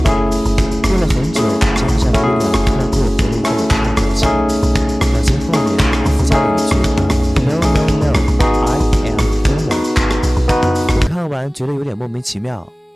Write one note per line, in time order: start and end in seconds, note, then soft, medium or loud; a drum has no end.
0.05 0.40 F#1 loud
0.05 0.89 A3 loud
0.05 0.90 C#4 loud
0.05 0.90 E4 loud
0.05 0.91 G#4 loud
0.05 kick loud
0.05 hi-hat pedal medium
0.05 shaker medium
0.32 open hi-hat medium
0.32 shaker loud
0.45 0.78 F#1 loud
0.45 shaker medium
0.58 kick loud
0.58 hi-hat pedal medium
0.58 shaker medium
0.71 shaker medium
0.84 1.28 F#1 medium
0.84 cross-stick medium
0.84 open hi-hat medium
0.84 shaker medium
0.97 shaker medium
1.10 kick loud
1.10 hi-hat pedal medium
1.10 shaker medium
1.24 shaker medium
1.35 1.99 A3 medium
1.35 1.99 C#4 medium
1.35 2.00 E4 medium
1.35 2.01 G#4 medium
1.35 cross-stick medium
1.35 open hi-hat medium
1.35 shaker medium
1.49 shaker medium
1.62 1.85 F#1 medium
1.62 kick medium
1.62 clap medium
1.62 hi-hat pedal medium
1.62 shaker medium
1.76 cross-stick medium
1.76 shaker soft
1.88 2.00 A1 loud
1.88 open hi-hat soft
1.88 shaker medium
2.02 2.13 A1 loud
2.02 shaker medium
2.13 2.98 A3 loud
2.13 2.98 C#4 loud
2.13 2.99 E4 loud
2.13 2.22 F#4 loud
2.13 kick loud
2.13 hi-hat pedal medium
2.13 shaker medium
2.23 3.03 G#4 loud
2.40 open hi-hat medium
2.40 shaker loud
2.54 2.87 F#1 loud
2.54 cross-stick medium
2.54 shaker medium
2.67 kick loud
2.67 hi-hat pedal medium
2.67 shaker medium
2.80 shaker medium
2.93 3.37 F#1 loud
2.93 open hi-hat medium
2.93 shaker loud
3.06 shaker medium
3.19 kick loud
3.19 hi-hat pedal medium
3.19 shaker medium
3.32 shaker medium
3.44 4.07 A3 medium
3.44 4.08 C#4 medium
3.44 4.09 E4 medium
3.44 4.09 A4 loud
3.44 3.70 E5 medium
3.44 cross-stick medium
3.44 open hi-hat medium
3.44 shaker medium
3.58 shaker medium
3.71 3.93 A1 medium
3.71 4.20 A5 medium
3.71 kick medium
3.71 clap medium
3.71 hi-hat pedal medium
3.71 shaker medium
3.84 shaker soft
3.97 4.25 F#1 medium
3.97 cross-stick loud
3.97 open hi-hat soft
3.97 shaker medium
4.10 shaker soft
4.22 4.57 B1 loud
4.22 5.06 A3 loud
4.22 5.07 C#4 loud
4.22 5.07 D#4 loud
4.22 5.08 G#4 loud
4.22 kick loud
4.22 hi-hat pedal medium
4.22 shaker medium
4.49 open hi-hat medium
4.49 shaker loud
4.63 4.96 B1 loud
4.63 shaker medium
4.75 kick loud
4.75 hi-hat pedal medium
4.75 shaker medium
4.89 shaker medium
5.01 5.46 B1 loud
5.01 cross-stick medium
5.01 open hi-hat medium
5.01 shaker loud
5.15 shaker medium
5.27 kick loud
5.27 hi-hat pedal medium
5.27 shaker medium
5.41 shaker medium
5.52 6.16 A3 medium
5.52 6.17 C#4 medium
5.52 6.17 D#4 medium
5.52 6.18 G#4 loud
5.52 cross-stick medium
5.52 open hi-hat medium
5.52 shaker loud
5.67 shaker medium
5.79 6.02 B1 medium
5.79 kick medium
5.79 clap medium
5.79 hi-hat pedal medium
5.79 shaker medium
5.93 cross-stick medium
5.93 shaker soft
6.06 6.17 C#2 loud
6.06 open hi-hat soft
6.06 shaker medium
6.19 6.30 C#2 loud
6.19 shaker medium
6.31 7.15 A3 loud
6.31 7.16 C#4 loud
6.31 7.16 D#4 loud
6.31 7.17 G#4 loud
6.31 kick loud
6.31 hi-hat pedal medium
6.31 shaker medium
6.58 open hi-hat medium
6.58 shaker loud
6.71 7.04 B1 medium
6.71 cross-stick medium
6.71 shaker medium
6.84 kick loud
6.84 hi-hat pedal medium
6.84 shaker medium
6.98 mid tom medium
6.98 shaker medium
7.10 7.32 B1 loud
7.10 cross-stick medium
7.10 open hi-hat medium
7.10 shaker medium
7.24 shaker medium
7.36 7.48 B2 loud
7.36 kick loud
7.36 hi-hat pedal medium
7.36 shaker medium
7.50 shaker medium
7.61 7.74 B1 medium
7.61 8.25 A3 medium
7.61 8.25 C#4 medium
7.61 8.26 D#4 medium
7.61 8.27 G#4 loud
7.61 cross-stick medium
7.61 open hi-hat medium
7.61 shaker medium
7.76 kick loud
7.76 shaker medium
7.88 kick medium
7.88 hi-hat pedal medium
7.88 shaker medium
8.02 8.13 C#2 medium
8.02 shaker soft
8.14 8.26 B1 loud
8.14 cross-stick loud
8.14 open hi-hat soft
8.14 shaker medium
8.28 8.39 B1 loud
8.28 shaker medium
8.39 8.74 G#1 loud
8.39 9.24 B3 loud
8.39 9.24 D#4 loud
8.39 9.25 F#4 loud
8.39 9.26 G#4 loud
8.39 kick loud
8.39 hi-hat pedal medium
8.39 shaker medium
8.54 shaker medium
8.67 open hi-hat medium
8.67 shaker loud
8.80 9.13 G#1 loud
8.80 shaker medium
8.93 kick loud
8.93 hi-hat pedal medium
8.93 shaker medium
9.06 shaker medium
9.19 9.63 G#1 loud
9.19 cross-stick medium
9.19 open hi-hat medium
9.19 shaker medium
9.32 shaker medium
9.45 kick loud
9.45 hi-hat pedal medium
9.45 shaker medium
9.58 shaker medium
9.70 10.33 B3 medium
9.70 10.34 D#4 medium
9.70 10.35 F#4 medium
9.70 10.35 B4 loud
9.70 cross-stick medium
9.70 open hi-hat medium
9.70 shaker medium
9.84 shaker medium
9.97 10.19 G#1 medium
9.97 kick medium
9.97 clap medium
9.97 hi-hat pedal medium
9.97 shaker medium
10.10 cross-stick medium
10.10 shaker soft
10.23 10.35 B1 medium
10.23 open hi-hat soft
10.23 shaker medium
10.37 10.47 B1 loud
10.37 shaker medium
10.48 11.07 B3 loud
10.48 11.07 D#4 loud
10.48 11.07 F#4 loud
10.48 11.07 B4 loud
10.48 kick loud
10.48 hi-hat pedal medium
10.48 shaker medium
10.63 mid tom medium
10.63 shaker medium
10.75 open hi-hat medium
10.75 shaker loud
10.89 11.07 G#1 medium
10.89 cross-stick medium
10.89 shaker medium
11.01 kick loud
11.01 hi-hat pedal medium
11.01 shaker medium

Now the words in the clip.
过了很久，柬埔寨姑娘突然给我回了一个冷汗的表情，表情后面还附加了一句：“No, no, no, I am woman。” 我看完觉得有点莫名其妙，